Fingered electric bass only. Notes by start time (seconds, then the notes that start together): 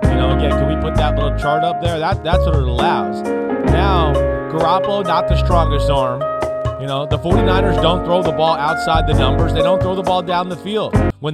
0.05 C#2
0.96 G#1
2.33 C#2
3.68 C#2
5.30 C2
5.50 G#1
7.31 G1
8.94 F1
9.12 F#1
10.95 F1